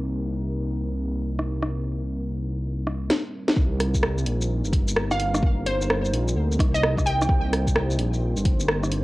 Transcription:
Already playing: detuned saw bass C2, analog synth pad G3 A#3 C4 D#4 A#4
1.39 cross-stick
1.62 cross-stick
2.87 cross-stick
3.10 snare
3.48 snare
3.56 detuned saw bass C2, analog synth pad G3 A#3 C4 D#4 A#4, kick
3.80 cross-stick, open hi-hat
3.95 kick, shaker
4.03 cross-stick
4.18 shaker
4.26 detuned saw bass A#1, open hi-hat
4.42 shaker
4.65 detuned saw bass G1, shaker
4.73 kick, open hi-hat
4.88 shaker
4.97 cross-stick
5.11 synth pluck F5, cross-stick, shaker
5.20 open hi-hat
5.35 cross-stick, shaker
5.43 kick
5.66 synth pluck C5, open hi-hat
5.82 shaker
5.90 cross-stick
6.05 shaker
6.13 detuned saw bass A#1, open hi-hat
6.28 shaker
6.36 detuned saw bass D2
6.52 shaker
6.59 detuned saw bass C2, kick, cross-stick, open hi-hat
6.74 synth pluck D#5, shaker
6.83 cross-stick
6.97 kick, cross-stick, shaker
7.06 synth pluck G5, open hi-hat
7.22 cross-stick, shaker
7.29 detuned saw bass C2, analog synth pad C5, kick
7.53 cross-stick, open hi-hat
7.67 kick, shaker
7.76 cross-stick
7.90 shaker
7.98 detuned saw bass A#1, open hi-hat
8.13 shaker
8.36 detuned saw bass G1, shaker
8.45 kick, open hi-hat
8.60 shaker
8.68 cross-stick
8.83 cross-stick, shaker
8.91 open hi-hat

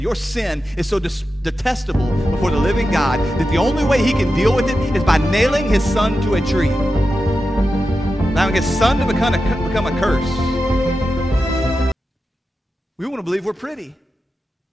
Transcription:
Already playing: sub bass G1
1.94 sub bass G1, double bass section G1, analog synth bass G2, synth arpeggio sound G3, french horn section G3 D4, viola section A#3 D4, cello section A#3, violin section A#4 A#5, taiko, impact
2.10 double bass section G1, analog synth bass G2, synth arpeggio sound A#3, viola section A#3
2.26 double bass section G1, analog synth bass G2, viola section A#3, synth arpeggio sound G4, taiko low-mid
2.41 double bass section G1, analog synth bass G2, viola section A#3, synth arpeggio sound G4
2.57 double bass section G1, analog synth bass G2, synth arpeggio sound G3, viola section A#3, taiko
2.72 double bass section G1, analog synth bass G3, viola section A#3, synth arpeggio sound D4, taiko low-mid
2.88 double bass section G1, analog synth bass G3, viola section A#3, synth arpeggio sound D4
3.04 double bass section G1, analog synth bass G2, synth arpeggio sound A#3, viola section A#3
3.19 double bass section G1, analog synth bass G2, synth arpeggio sound G3, viola section A#3, taiko
3.35 analog synth bass G2, taiko low-mid
3.51 analog synth bass G2, taiko low-mid
3.66 double bass section G1, analog synth bass G3, viola section A#3, synth arpeggio sound D4
3.82 double bass section G1, analog synth bass G2, synth arpeggio sound G3, viola section A#3, cello section C4, violin section C5 C6, taiko
3.98 double bass section G1, analog synth bass G2, viola section A#3, synth arpeggio sound G4
4.13 double bass section G1, analog synth bass G2, viola section A#3, synth arpeggio sound G4, taiko low-mid
4.29 analog synth bass G2
4.44 double bass section G1, analog synth bass G2, synth arpeggio sound G3, viola section A#3, taiko
4.60 double bass section G1, analog synth bass G3, viola section A#3, synth arpeggio sound D4
4.75 double bass section G1, analog synth bass G2, viola section A#3, synth arpeggio sound A#3, taiko low-mid
4.91 double bass section G1, analog synth bass G2, viola section A#3, synth arpeggio sound G4, taiko low-mid
5.06 double bass section G1, sub bass G1, analog synth bass G2, french horn section G3 D4, synth arpeggio sound G3, viola section A#3 D4, cello section D4, violin section D5 D6, taiko
5.22 double bass section G1, analog synth bass G2, viola section A#3, synth arpeggio sound A#3
5.38 double bass section G1, analog synth bass G2, viola section A#3, synth arpeggio sound G4, taiko low-mid
5.53 double bass section G1, analog synth bass G2, viola section A#3, synth arpeggio sound G4
5.69 double bass section G1, analog synth bass G2, synth arpeggio sound G3, viola section A#3, cello section A#3, violin section A#4 A#5, taiko
5.85 double bass section G1, analog synth bass G3, viola section A#3, synth arpeggio sound D4, taiko low-mid
6.00 double bass section G1, analog synth bass G3, viola section A#3, synth arpeggio sound D4
6.16 double bass section G1, analog synth bass G2, viola section A#3, synth arpeggio sound A#3
6.32 double bass section G1, analog synth bass G2, synth arpeggio sound G3, viola section A#3, cello section C4, violin section C5 C6, taiko
6.48 analog synth bass G2, taiko low-mid
6.64 analog synth bass G2, taiko low-mid
6.79 double bass section G1, analog synth bass G3, viola section A#3, synth arpeggio sound D4
6.94 double bass section G1, analog synth bass G2, synth arpeggio sound G3, viola section A#3, cello section A#3, violin section A#4 A#5, taiko
7.11 double bass section G1, analog synth bass G2, viola section A#3, synth arpeggio sound G4
7.26 double bass section G1, analog synth bass G2, viola section A#3, synth arpeggio sound G4, taiko low-mid
7.42 analog synth bass G2
7.57 double bass section G1, analog synth bass G2, synth arpeggio sound G3, cello section G3, viola section A#3, violin section G4 G5, taiko
7.72 double bass section G1, analog synth bass G3, viola section A#3, synth arpeggio sound D4
7.88 double bass section G1, analog synth bass G2, viola section A#3, synth arpeggio sound A#3, taiko low-mid
8.04 double bass section G1, analog synth bass G2, viola section A#3, synth arpeggio sound G4, taiko low-mid
8.19 sub bass F1, double bass section F1, analog synth bass F2, synth arpeggio sound F3, cello section A3, french horn section A3, viola section C4 F4, violin section A4 A5, taiko
8.35 double bass section F1, analog synth bass F2, synth arpeggio sound A3, viola section C4
8.51 double bass section F1, analog synth bass F2, viola section C4, synth arpeggio sound F4, taiko low-mid
8.66 double bass section F1, analog synth bass F2, viola section C4, synth arpeggio sound F4
8.82 double bass section F1, analog synth bass F2, synth arpeggio sound F3, french horn section C4, viola section C4, taiko
8.97 double bass section F1, analog synth bass F3, synth arpeggio sound C4, viola section C4, taiko low-mid
9.13 double bass section F1, analog synth bass F3, synth arpeggio sound C4, viola section C4
9.29 double bass section F1, analog synth bass F2, synth arpeggio sound A3, viola section C4
9.44 double bass section F1, analog synth bass F2, synth arpeggio sound F3, viola section C4, taiko
9.60 analog synth bass F2, taiko low-mid
9.75 analog synth bass F2, taiko low-mid
9.91 double bass section F1, analog synth bass F3, viola section C4, synth arpeggio sound C4
10.06 double bass section F1, analog synth bass F2, synth arpeggio sound F3, viola section C4, cello section C4, violin section C5 C6, taiko
10.22 double bass section F1, analog synth bass F2, viola section C4, synth arpeggio sound F4
10.38 double bass section F1, analog synth bass F2, viola section C4, synth arpeggio sound F4, taiko low-mid
10.54 analog synth bass F2
10.69 double bass section F1, analog synth bass F2, synth arpeggio sound F3, viola section C4, taiko
10.85 double bass section F1, analog synth bass F3, synth arpeggio sound C4, viola section C4
11.01 double bass section F1, analog synth bass F2, synth arpeggio sound A3, viola section C4, taiko low-mid
11.16 double bass section F1, analog synth bass F2, viola section C4, synth arpeggio sound F4, taiko low-mid
11.32 double bass section C2, sub bass C2, analog synth bass C2, synth arpeggio sound C3, french horn section G3, viola section C4 G4, cello section E4, violin section E5 E6, taiko
11.47 double bass section C2, analog synth bass C2, synth arpeggio sound E3, viola section C4
11.63 double bass section C2, analog synth bass C2, viola section C4, synth arpeggio sound C4, taiko low-mid
11.78 double bass section C2, analog synth bass C2, viola section C4, synth arpeggio sound C4

